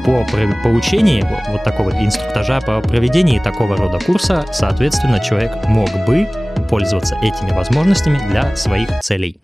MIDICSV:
0, 0, Header, 1, 8, 480
1, 0, Start_track
1, 0, Tempo, 465116
1, 1252, Time_signature, 4, 2, 24, 8
1, 9300, End_track
2, 0, Start_track
2, 0, Title_t, "Violin section"
2, 0, Program_c, 0, 48
2, 0, Note_on_c, 0, 80, 98
2, 731, Note_off_c, 0, 80, 0
2, 773, Note_on_c, 0, 78, 86
2, 1000, Note_off_c, 0, 78, 0
2, 1012, Note_on_c, 0, 76, 84
2, 1240, Note_off_c, 0, 76, 0
2, 1252, Note_on_c, 0, 80, 103
2, 1703, Note_off_c, 0, 80, 0
2, 1732, Note_on_c, 0, 78, 97
2, 3131, Note_off_c, 0, 78, 0
2, 3412, Note_on_c, 0, 82, 93
2, 4571, Note_off_c, 0, 82, 0
2, 4612, Note_on_c, 0, 80, 84
2, 4840, Note_off_c, 0, 80, 0
2, 4852, Note_on_c, 0, 78, 80
2, 5080, Note_off_c, 0, 78, 0
2, 5091, Note_on_c, 0, 78, 117
2, 5543, Note_off_c, 0, 78, 0
2, 5572, Note_on_c, 0, 76, 94
2, 6971, Note_off_c, 0, 76, 0
2, 7252, Note_on_c, 0, 80, 92
2, 8411, Note_off_c, 0, 80, 0
2, 8452, Note_on_c, 0, 78, 95
2, 8680, Note_off_c, 0, 78, 0
2, 8691, Note_on_c, 0, 76, 89
2, 8920, Note_off_c, 0, 76, 0
2, 8931, Note_on_c, 0, 80, 111
2, 9300, Note_off_c, 0, 80, 0
2, 9300, End_track
3, 0, Start_track
3, 0, Title_t, "Flute"
3, 0, Program_c, 1, 73
3, 50, Note_on_c, 1, 76, 82
3, 252, Note_off_c, 1, 76, 0
3, 290, Note_on_c, 1, 71, 87
3, 970, Note_off_c, 1, 71, 0
3, 1013, Note_on_c, 1, 73, 84
3, 1214, Note_off_c, 1, 73, 0
3, 1253, Note_on_c, 1, 78, 106
3, 1454, Note_off_c, 1, 78, 0
3, 1489, Note_on_c, 1, 75, 84
3, 1942, Note_off_c, 1, 75, 0
3, 1969, Note_on_c, 1, 78, 83
3, 2171, Note_off_c, 1, 78, 0
3, 2217, Note_on_c, 1, 75, 99
3, 2666, Note_off_c, 1, 75, 0
3, 2694, Note_on_c, 1, 73, 89
3, 2895, Note_off_c, 1, 73, 0
3, 3172, Note_on_c, 1, 75, 106
3, 3373, Note_off_c, 1, 75, 0
3, 3415, Note_on_c, 1, 78, 81
3, 3865, Note_off_c, 1, 78, 0
3, 3894, Note_on_c, 1, 75, 90
3, 4095, Note_off_c, 1, 75, 0
3, 4133, Note_on_c, 1, 73, 91
3, 4584, Note_off_c, 1, 73, 0
3, 4612, Note_on_c, 1, 75, 84
3, 4814, Note_off_c, 1, 75, 0
3, 5091, Note_on_c, 1, 80, 103
3, 5293, Note_off_c, 1, 80, 0
3, 5336, Note_on_c, 1, 76, 92
3, 5786, Note_off_c, 1, 76, 0
3, 5813, Note_on_c, 1, 80, 85
3, 6014, Note_off_c, 1, 80, 0
3, 6059, Note_on_c, 1, 76, 88
3, 6507, Note_off_c, 1, 76, 0
3, 6535, Note_on_c, 1, 75, 80
3, 6735, Note_off_c, 1, 75, 0
3, 7013, Note_on_c, 1, 76, 104
3, 7214, Note_off_c, 1, 76, 0
3, 7251, Note_on_c, 1, 80, 85
3, 7703, Note_off_c, 1, 80, 0
3, 7730, Note_on_c, 1, 76, 86
3, 7932, Note_off_c, 1, 76, 0
3, 7974, Note_on_c, 1, 71, 88
3, 8652, Note_off_c, 1, 71, 0
3, 8688, Note_on_c, 1, 73, 77
3, 8891, Note_off_c, 1, 73, 0
3, 8935, Note_on_c, 1, 78, 95
3, 9135, Note_off_c, 1, 78, 0
3, 9174, Note_on_c, 1, 75, 86
3, 9300, Note_off_c, 1, 75, 0
3, 9300, End_track
4, 0, Start_track
4, 0, Title_t, "Analog synth pad"
4, 0, Program_c, 2, 89
4, 0, Note_on_c, 2, 56, 86
4, 0, Note_on_c, 2, 64, 78
4, 0, Note_on_c, 2, 73, 94
4, 0, Note_on_c, 2, 82, 78
4, 1214, Note_off_c, 2, 56, 0
4, 1214, Note_off_c, 2, 64, 0
4, 1233, Note_off_c, 2, 82, 0
4, 1253, Note_on_c, 2, 54, 86
4, 1253, Note_on_c, 2, 63, 76
4, 1253, Note_on_c, 2, 70, 77
4, 3153, Note_off_c, 2, 70, 0
4, 3172, Note_on_c, 2, 68, 80
4, 5051, Note_off_c, 2, 73, 0
4, 5054, Note_off_c, 2, 63, 0
4, 5093, Note_on_c, 2, 64, 80
4, 5093, Note_on_c, 2, 71, 94
4, 8891, Note_off_c, 2, 54, 0
4, 8891, Note_off_c, 2, 68, 0
4, 8894, Note_off_c, 2, 64, 0
4, 8894, Note_off_c, 2, 71, 0
4, 8931, Note_on_c, 2, 70, 94
4, 8932, Note_on_c, 2, 54, 86
4, 8932, Note_on_c, 2, 61, 79
4, 8932, Note_on_c, 2, 63, 78
4, 9300, Note_off_c, 2, 54, 0
4, 9300, Note_off_c, 2, 61, 0
4, 9300, Note_off_c, 2, 63, 0
4, 9300, Note_off_c, 2, 70, 0
4, 9300, End_track
5, 0, Start_track
5, 0, Title_t, "Tine electric piano"
5, 0, Program_c, 3, 4
5, 0, Control_c, 3, 64, 127
5, 0, Note_on_c, 3, 52, 66
5, 0, Note_on_c, 3, 59, 63
5, 0, Note_on_c, 3, 61, 60
5, 0, Note_on_c, 3, 64, 76
5, 967, Note_off_c, 3, 52, 0
5, 974, Note_off_c, 3, 59, 0
5, 982, Note_off_c, 3, 61, 0
5, 989, Note_off_c, 3, 64, 0
5, 1001, Note_on_c, 3, 52, 51
5, 1009, Note_on_c, 3, 59, 50
5, 1016, Note_on_c, 3, 61, 47
5, 1023, Note_on_c, 3, 70, 53
5, 1247, Note_off_c, 3, 52, 0
5, 1250, Note_off_c, 3, 59, 0
5, 1254, Note_off_c, 3, 61, 0
5, 1258, Note_off_c, 3, 70, 0
5, 1267, Control_c, 3, 64, 0
5, 1454, Control_c, 3, 64, 127
5, 5107, Control_c, 3, 64, 0
5, 9300, End_track
6, 0, Start_track
6, 0, Title_t, "808-style bass"
6, 0, Program_c, 4, 38
6, 52, Note_on_c, 4, 37, 103
6, 513, Note_off_c, 4, 37, 0
6, 531, Note_on_c, 4, 37, 105
6, 884, Note_off_c, 4, 37, 0
6, 900, Note_on_c, 4, 37, 105
6, 1006, Note_off_c, 4, 37, 0
6, 1012, Note_on_c, 4, 37, 99
6, 1242, Note_off_c, 4, 37, 0
6, 1252, Note_on_c, 4, 27, 110
6, 1713, Note_off_c, 4, 27, 0
6, 1732, Note_on_c, 4, 34, 112
6, 1962, Note_off_c, 4, 34, 0
6, 1972, Note_on_c, 4, 27, 104
6, 2212, Note_on_c, 4, 34, 91
6, 2227, Note_off_c, 4, 27, 0
6, 2440, Note_off_c, 4, 34, 0
6, 2452, Note_on_c, 4, 34, 102
6, 2913, Note_off_c, 4, 34, 0
6, 2932, Note_on_c, 4, 39, 101
6, 3172, Note_on_c, 4, 30, 102
6, 3188, Note_off_c, 4, 39, 0
6, 3400, Note_off_c, 4, 30, 0
6, 3411, Note_on_c, 4, 27, 103
6, 3642, Note_off_c, 4, 27, 0
6, 3892, Note_on_c, 4, 27, 102
6, 4122, Note_off_c, 4, 27, 0
6, 4372, Note_on_c, 4, 27, 111
6, 4612, Note_on_c, 4, 30, 100
6, 4627, Note_off_c, 4, 27, 0
6, 4733, Note_off_c, 4, 30, 0
6, 4740, Note_on_c, 4, 27, 102
6, 4846, Note_off_c, 4, 27, 0
6, 4852, Note_on_c, 4, 27, 104
6, 5082, Note_off_c, 4, 27, 0
6, 5092, Note_on_c, 4, 28, 112
6, 5332, Note_on_c, 4, 47, 95
6, 5348, Note_off_c, 4, 28, 0
6, 5560, Note_off_c, 4, 47, 0
6, 5572, Note_on_c, 4, 28, 108
6, 5803, Note_off_c, 4, 28, 0
6, 5812, Note_on_c, 4, 28, 104
6, 6042, Note_off_c, 4, 28, 0
6, 6292, Note_on_c, 4, 27, 107
6, 6753, Note_off_c, 4, 27, 0
6, 6772, Note_on_c, 4, 40, 99
6, 7233, Note_off_c, 4, 40, 0
6, 7251, Note_on_c, 4, 28, 99
6, 7712, Note_off_c, 4, 28, 0
6, 7731, Note_on_c, 4, 28, 98
6, 8193, Note_off_c, 4, 28, 0
6, 8211, Note_on_c, 4, 28, 106
6, 8564, Note_off_c, 4, 28, 0
6, 8580, Note_on_c, 4, 28, 100
6, 8686, Note_off_c, 4, 28, 0
6, 8692, Note_on_c, 4, 28, 103
6, 8922, Note_off_c, 4, 28, 0
6, 8932, Note_on_c, 4, 27, 114
6, 9162, Note_off_c, 4, 27, 0
6, 9171, Note_on_c, 4, 27, 102
6, 9300, Note_off_c, 4, 27, 0
6, 9300, End_track
7, 0, Start_track
7, 0, Title_t, "Swell"
7, 0, Program_c, 5, 103
7, 7012, Note_on_c, 5, 60, 83
7, 8932, Note_off_c, 5, 60, 0
7, 9300, End_track
8, 0, Start_track
8, 0, Title_t, "Drums"
8, 52, Note_on_c, 9, 36, 88
8, 155, Note_off_c, 9, 36, 0
8, 292, Note_on_c, 9, 38, 121
8, 294, Note_on_c, 9, 26, 93
8, 395, Note_off_c, 9, 38, 0
8, 398, Note_off_c, 9, 26, 0
8, 531, Note_on_c, 9, 36, 98
8, 635, Note_off_c, 9, 36, 0
8, 900, Note_on_c, 9, 36, 88
8, 1003, Note_off_c, 9, 36, 0
8, 1012, Note_on_c, 9, 36, 96
8, 1115, Note_off_c, 9, 36, 0
8, 1252, Note_on_c, 9, 36, 103
8, 1252, Note_on_c, 9, 42, 86
8, 1355, Note_off_c, 9, 36, 0
8, 1355, Note_off_c, 9, 42, 0
8, 1491, Note_on_c, 9, 42, 82
8, 1594, Note_off_c, 9, 42, 0
8, 1734, Note_on_c, 9, 42, 71
8, 1838, Note_off_c, 9, 42, 0
8, 1972, Note_on_c, 9, 36, 86
8, 1972, Note_on_c, 9, 42, 79
8, 2075, Note_off_c, 9, 36, 0
8, 2076, Note_off_c, 9, 42, 0
8, 2212, Note_on_c, 9, 38, 126
8, 2215, Note_on_c, 9, 26, 96
8, 2215, Note_on_c, 9, 42, 92
8, 2316, Note_off_c, 9, 38, 0
8, 2318, Note_off_c, 9, 26, 0
8, 2318, Note_off_c, 9, 42, 0
8, 2693, Note_on_c, 9, 42, 86
8, 2797, Note_off_c, 9, 42, 0
8, 2932, Note_on_c, 9, 36, 90
8, 2933, Note_on_c, 9, 42, 61
8, 3035, Note_off_c, 9, 36, 0
8, 3036, Note_off_c, 9, 42, 0
8, 3060, Note_on_c, 9, 42, 61
8, 3163, Note_off_c, 9, 42, 0
8, 3172, Note_on_c, 9, 42, 88
8, 3275, Note_off_c, 9, 42, 0
8, 3411, Note_on_c, 9, 36, 95
8, 3411, Note_on_c, 9, 42, 78
8, 3514, Note_off_c, 9, 36, 0
8, 3514, Note_off_c, 9, 42, 0
8, 3655, Note_on_c, 9, 42, 70
8, 3758, Note_off_c, 9, 42, 0
8, 3892, Note_on_c, 9, 36, 86
8, 3892, Note_on_c, 9, 42, 79
8, 3995, Note_off_c, 9, 36, 0
8, 3995, Note_off_c, 9, 42, 0
8, 4132, Note_on_c, 9, 38, 123
8, 4132, Note_on_c, 9, 42, 55
8, 4135, Note_on_c, 9, 26, 97
8, 4196, Note_off_c, 9, 42, 0
8, 4196, Note_on_c, 9, 42, 65
8, 4235, Note_off_c, 9, 38, 0
8, 4238, Note_off_c, 9, 26, 0
8, 4260, Note_off_c, 9, 42, 0
8, 4260, Note_on_c, 9, 42, 80
8, 4316, Note_off_c, 9, 42, 0
8, 4316, Note_on_c, 9, 42, 89
8, 4372, Note_off_c, 9, 42, 0
8, 4372, Note_on_c, 9, 36, 94
8, 4372, Note_on_c, 9, 42, 50
8, 4436, Note_off_c, 9, 42, 0
8, 4436, Note_on_c, 9, 42, 62
8, 4475, Note_off_c, 9, 36, 0
8, 4500, Note_off_c, 9, 42, 0
8, 4500, Note_on_c, 9, 42, 72
8, 4556, Note_off_c, 9, 42, 0
8, 4556, Note_on_c, 9, 42, 81
8, 4613, Note_off_c, 9, 42, 0
8, 4613, Note_on_c, 9, 42, 84
8, 4717, Note_off_c, 9, 42, 0
8, 4740, Note_on_c, 9, 36, 84
8, 4843, Note_off_c, 9, 36, 0
8, 4850, Note_on_c, 9, 42, 82
8, 4852, Note_on_c, 9, 36, 94
8, 4953, Note_off_c, 9, 42, 0
8, 4955, Note_off_c, 9, 36, 0
8, 5092, Note_on_c, 9, 36, 105
8, 5092, Note_on_c, 9, 42, 84
8, 5195, Note_off_c, 9, 36, 0
8, 5195, Note_off_c, 9, 42, 0
8, 5331, Note_on_c, 9, 42, 80
8, 5434, Note_off_c, 9, 42, 0
8, 5575, Note_on_c, 9, 42, 71
8, 5678, Note_off_c, 9, 42, 0
8, 5812, Note_on_c, 9, 36, 87
8, 5813, Note_on_c, 9, 42, 80
8, 5915, Note_off_c, 9, 36, 0
8, 5916, Note_off_c, 9, 42, 0
8, 6052, Note_on_c, 9, 38, 121
8, 6055, Note_on_c, 9, 26, 96
8, 6055, Note_on_c, 9, 42, 92
8, 6155, Note_off_c, 9, 38, 0
8, 6158, Note_off_c, 9, 26, 0
8, 6158, Note_off_c, 9, 42, 0
8, 6534, Note_on_c, 9, 42, 87
8, 6637, Note_off_c, 9, 42, 0
8, 6772, Note_on_c, 9, 36, 93
8, 6772, Note_on_c, 9, 42, 61
8, 6875, Note_off_c, 9, 36, 0
8, 6876, Note_off_c, 9, 42, 0
8, 6900, Note_on_c, 9, 42, 60
8, 7003, Note_off_c, 9, 42, 0
8, 7012, Note_on_c, 9, 42, 85
8, 7115, Note_off_c, 9, 42, 0
8, 7251, Note_on_c, 9, 36, 91
8, 7251, Note_on_c, 9, 42, 82
8, 7354, Note_off_c, 9, 36, 0
8, 7354, Note_off_c, 9, 42, 0
8, 7492, Note_on_c, 9, 42, 62
8, 7572, Note_off_c, 9, 42, 0
8, 7572, Note_on_c, 9, 42, 61
8, 7652, Note_off_c, 9, 42, 0
8, 7652, Note_on_c, 9, 42, 63
8, 7731, Note_on_c, 9, 36, 87
8, 7732, Note_off_c, 9, 42, 0
8, 7732, Note_on_c, 9, 42, 81
8, 7835, Note_off_c, 9, 36, 0
8, 7835, Note_off_c, 9, 42, 0
8, 7972, Note_on_c, 9, 38, 120
8, 7972, Note_on_c, 9, 42, 89
8, 7975, Note_on_c, 9, 26, 100
8, 8052, Note_off_c, 9, 42, 0
8, 8052, Note_on_c, 9, 42, 71
8, 8075, Note_off_c, 9, 38, 0
8, 8078, Note_off_c, 9, 26, 0
8, 8132, Note_off_c, 9, 42, 0
8, 8132, Note_on_c, 9, 42, 53
8, 8211, Note_off_c, 9, 42, 0
8, 8211, Note_on_c, 9, 36, 96
8, 8211, Note_on_c, 9, 42, 83
8, 8314, Note_off_c, 9, 42, 0
8, 8315, Note_off_c, 9, 36, 0
8, 8453, Note_on_c, 9, 42, 88
8, 8556, Note_off_c, 9, 42, 0
8, 8580, Note_on_c, 9, 36, 89
8, 8683, Note_off_c, 9, 36, 0
8, 8689, Note_on_c, 9, 42, 80
8, 8692, Note_on_c, 9, 36, 95
8, 8792, Note_off_c, 9, 42, 0
8, 8795, Note_off_c, 9, 36, 0
8, 8931, Note_on_c, 9, 42, 90
8, 8932, Note_on_c, 9, 36, 104
8, 9034, Note_off_c, 9, 42, 0
8, 9035, Note_off_c, 9, 36, 0
8, 9170, Note_on_c, 9, 42, 80
8, 9171, Note_on_c, 9, 36, 93
8, 9273, Note_off_c, 9, 42, 0
8, 9274, Note_off_c, 9, 36, 0
8, 9300, End_track
0, 0, End_of_file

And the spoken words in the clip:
по получении вот такого инструктажа по проведении такого рода курса, соответственно, человек мог бы пользоваться этими возможностями для своих целей.